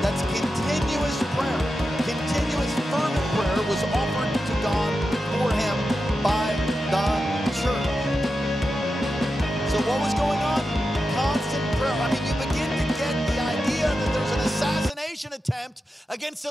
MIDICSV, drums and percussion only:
0, 0, Header, 1, 2, 480
1, 0, Start_track
1, 0, Tempo, 389864
1, 42, Time_signature, 4, 2, 24, 8
1, 18341, End_track
2, 0, Start_track
2, 0, Title_t, "Drums"
2, 41, Note_on_c, 9, 49, 98
2, 43, Note_on_c, 9, 36, 114
2, 164, Note_off_c, 9, 49, 0
2, 166, Note_off_c, 9, 36, 0
2, 284, Note_on_c, 9, 36, 99
2, 285, Note_on_c, 9, 49, 77
2, 407, Note_off_c, 9, 36, 0
2, 408, Note_off_c, 9, 49, 0
2, 526, Note_on_c, 9, 49, 75
2, 535, Note_on_c, 9, 38, 112
2, 649, Note_off_c, 9, 49, 0
2, 658, Note_off_c, 9, 38, 0
2, 768, Note_on_c, 9, 49, 68
2, 891, Note_off_c, 9, 49, 0
2, 1007, Note_on_c, 9, 36, 127
2, 1010, Note_on_c, 9, 49, 94
2, 1130, Note_off_c, 9, 36, 0
2, 1133, Note_off_c, 9, 49, 0
2, 1242, Note_on_c, 9, 49, 57
2, 1246, Note_on_c, 9, 36, 81
2, 1366, Note_off_c, 9, 49, 0
2, 1369, Note_off_c, 9, 36, 0
2, 1483, Note_on_c, 9, 49, 86
2, 1491, Note_on_c, 9, 38, 109
2, 1606, Note_off_c, 9, 49, 0
2, 1614, Note_off_c, 9, 38, 0
2, 1728, Note_on_c, 9, 49, 64
2, 1851, Note_off_c, 9, 49, 0
2, 1968, Note_on_c, 9, 36, 127
2, 1968, Note_on_c, 9, 49, 86
2, 2091, Note_off_c, 9, 36, 0
2, 2091, Note_off_c, 9, 49, 0
2, 2206, Note_on_c, 9, 49, 71
2, 2208, Note_on_c, 9, 36, 99
2, 2329, Note_off_c, 9, 49, 0
2, 2331, Note_off_c, 9, 36, 0
2, 2445, Note_on_c, 9, 49, 83
2, 2453, Note_on_c, 9, 38, 109
2, 2568, Note_off_c, 9, 49, 0
2, 2576, Note_off_c, 9, 38, 0
2, 2686, Note_on_c, 9, 49, 65
2, 2809, Note_off_c, 9, 49, 0
2, 2928, Note_on_c, 9, 49, 97
2, 2930, Note_on_c, 9, 36, 127
2, 3051, Note_off_c, 9, 49, 0
2, 3053, Note_off_c, 9, 36, 0
2, 3173, Note_on_c, 9, 36, 76
2, 3175, Note_on_c, 9, 49, 61
2, 3296, Note_off_c, 9, 36, 0
2, 3298, Note_off_c, 9, 49, 0
2, 3408, Note_on_c, 9, 49, 95
2, 3416, Note_on_c, 9, 38, 118
2, 3531, Note_off_c, 9, 49, 0
2, 3539, Note_off_c, 9, 38, 0
2, 3666, Note_on_c, 9, 38, 74
2, 3789, Note_off_c, 9, 38, 0
2, 3896, Note_on_c, 9, 36, 121
2, 3898, Note_on_c, 9, 49, 73
2, 3898, Note_on_c, 9, 57, 126
2, 4019, Note_off_c, 9, 36, 0
2, 4021, Note_off_c, 9, 49, 0
2, 4021, Note_off_c, 9, 57, 0
2, 4256, Note_on_c, 9, 36, 98
2, 4375, Note_on_c, 9, 49, 62
2, 4379, Note_off_c, 9, 36, 0
2, 4384, Note_on_c, 9, 38, 104
2, 4499, Note_off_c, 9, 49, 0
2, 4507, Note_off_c, 9, 38, 0
2, 4854, Note_on_c, 9, 49, 75
2, 4858, Note_on_c, 9, 36, 119
2, 4977, Note_off_c, 9, 49, 0
2, 4981, Note_off_c, 9, 36, 0
2, 5345, Note_on_c, 9, 49, 67
2, 5354, Note_on_c, 9, 38, 120
2, 5468, Note_off_c, 9, 49, 0
2, 5477, Note_off_c, 9, 38, 0
2, 5581, Note_on_c, 9, 36, 99
2, 5705, Note_off_c, 9, 36, 0
2, 5821, Note_on_c, 9, 49, 68
2, 5822, Note_on_c, 9, 36, 127
2, 5944, Note_off_c, 9, 49, 0
2, 5945, Note_off_c, 9, 36, 0
2, 6181, Note_on_c, 9, 36, 91
2, 6301, Note_on_c, 9, 49, 64
2, 6304, Note_off_c, 9, 36, 0
2, 6310, Note_on_c, 9, 38, 123
2, 6424, Note_off_c, 9, 49, 0
2, 6433, Note_off_c, 9, 38, 0
2, 6777, Note_on_c, 9, 49, 84
2, 6780, Note_on_c, 9, 36, 127
2, 6900, Note_off_c, 9, 49, 0
2, 6903, Note_off_c, 9, 36, 0
2, 7259, Note_on_c, 9, 49, 68
2, 7267, Note_on_c, 9, 38, 126
2, 7382, Note_off_c, 9, 49, 0
2, 7390, Note_off_c, 9, 38, 0
2, 7499, Note_on_c, 9, 36, 98
2, 7622, Note_off_c, 9, 36, 0
2, 7739, Note_on_c, 9, 36, 118
2, 7739, Note_on_c, 9, 49, 73
2, 7862, Note_off_c, 9, 36, 0
2, 7862, Note_off_c, 9, 49, 0
2, 8100, Note_on_c, 9, 36, 93
2, 8219, Note_on_c, 9, 49, 66
2, 8223, Note_off_c, 9, 36, 0
2, 8228, Note_on_c, 9, 38, 111
2, 8342, Note_off_c, 9, 49, 0
2, 8351, Note_off_c, 9, 38, 0
2, 8697, Note_on_c, 9, 49, 73
2, 8698, Note_on_c, 9, 36, 127
2, 8820, Note_off_c, 9, 49, 0
2, 8821, Note_off_c, 9, 36, 0
2, 9181, Note_on_c, 9, 49, 66
2, 9190, Note_on_c, 9, 38, 118
2, 9304, Note_off_c, 9, 49, 0
2, 9313, Note_off_c, 9, 38, 0
2, 9418, Note_on_c, 9, 36, 103
2, 9541, Note_off_c, 9, 36, 0
2, 9658, Note_on_c, 9, 36, 127
2, 9661, Note_on_c, 9, 49, 70
2, 9781, Note_off_c, 9, 36, 0
2, 9784, Note_off_c, 9, 49, 0
2, 10018, Note_on_c, 9, 36, 83
2, 10132, Note_on_c, 9, 49, 63
2, 10141, Note_off_c, 9, 36, 0
2, 10141, Note_on_c, 9, 38, 112
2, 10255, Note_off_c, 9, 49, 0
2, 10264, Note_off_c, 9, 38, 0
2, 10613, Note_on_c, 9, 36, 117
2, 10613, Note_on_c, 9, 49, 72
2, 10736, Note_off_c, 9, 49, 0
2, 10737, Note_off_c, 9, 36, 0
2, 11101, Note_on_c, 9, 38, 66
2, 11224, Note_off_c, 9, 38, 0
2, 11340, Note_on_c, 9, 38, 106
2, 11464, Note_off_c, 9, 38, 0
2, 11568, Note_on_c, 9, 36, 125
2, 11570, Note_on_c, 9, 49, 77
2, 11691, Note_off_c, 9, 36, 0
2, 11694, Note_off_c, 9, 49, 0
2, 11926, Note_on_c, 9, 36, 90
2, 12044, Note_on_c, 9, 49, 74
2, 12049, Note_off_c, 9, 36, 0
2, 12053, Note_on_c, 9, 38, 115
2, 12167, Note_off_c, 9, 49, 0
2, 12176, Note_off_c, 9, 38, 0
2, 12520, Note_on_c, 9, 49, 79
2, 12524, Note_on_c, 9, 36, 121
2, 12644, Note_off_c, 9, 49, 0
2, 12647, Note_off_c, 9, 36, 0
2, 13000, Note_on_c, 9, 49, 65
2, 13009, Note_on_c, 9, 38, 112
2, 13124, Note_off_c, 9, 49, 0
2, 13132, Note_off_c, 9, 38, 0
2, 13243, Note_on_c, 9, 36, 104
2, 13366, Note_off_c, 9, 36, 0
2, 13481, Note_on_c, 9, 49, 73
2, 13483, Note_on_c, 9, 36, 123
2, 13604, Note_off_c, 9, 49, 0
2, 13606, Note_off_c, 9, 36, 0
2, 13842, Note_on_c, 9, 36, 97
2, 13965, Note_off_c, 9, 36, 0
2, 13965, Note_on_c, 9, 49, 67
2, 13973, Note_on_c, 9, 38, 117
2, 14088, Note_off_c, 9, 49, 0
2, 14096, Note_off_c, 9, 38, 0
2, 14440, Note_on_c, 9, 36, 124
2, 14440, Note_on_c, 9, 49, 76
2, 14563, Note_off_c, 9, 36, 0
2, 14563, Note_off_c, 9, 49, 0
2, 14915, Note_on_c, 9, 49, 66
2, 14923, Note_on_c, 9, 38, 127
2, 15038, Note_off_c, 9, 49, 0
2, 15046, Note_off_c, 9, 38, 0
2, 15156, Note_on_c, 9, 36, 91
2, 15279, Note_off_c, 9, 36, 0
2, 15390, Note_on_c, 9, 49, 76
2, 15393, Note_on_c, 9, 36, 127
2, 15513, Note_off_c, 9, 49, 0
2, 15516, Note_off_c, 9, 36, 0
2, 15752, Note_on_c, 9, 36, 97
2, 15868, Note_on_c, 9, 49, 68
2, 15875, Note_off_c, 9, 36, 0
2, 15877, Note_on_c, 9, 38, 111
2, 15991, Note_off_c, 9, 49, 0
2, 16000, Note_off_c, 9, 38, 0
2, 16348, Note_on_c, 9, 49, 74
2, 16350, Note_on_c, 9, 36, 127
2, 16471, Note_off_c, 9, 49, 0
2, 16473, Note_off_c, 9, 36, 0
2, 16829, Note_on_c, 9, 49, 67
2, 16838, Note_on_c, 9, 38, 123
2, 16952, Note_off_c, 9, 49, 0
2, 16961, Note_off_c, 9, 38, 0
2, 17074, Note_on_c, 9, 36, 100
2, 17197, Note_off_c, 9, 36, 0
2, 17314, Note_on_c, 9, 36, 114
2, 17314, Note_on_c, 9, 49, 73
2, 17437, Note_off_c, 9, 36, 0
2, 17438, Note_off_c, 9, 49, 0
2, 17674, Note_on_c, 9, 36, 87
2, 17792, Note_on_c, 9, 49, 60
2, 17798, Note_off_c, 9, 36, 0
2, 17800, Note_on_c, 9, 38, 113
2, 17915, Note_off_c, 9, 49, 0
2, 17924, Note_off_c, 9, 38, 0
2, 18279, Note_on_c, 9, 36, 123
2, 18284, Note_on_c, 9, 38, 77
2, 18341, Note_off_c, 9, 36, 0
2, 18341, Note_off_c, 9, 38, 0
2, 18341, End_track
0, 0, End_of_file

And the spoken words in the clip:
That's continuous prayer. Continuous fervent prayer was offered to God for him by the church. So what was going on? Constant prayer. I mean, you begin to get the idea that there's an assassination attempt against the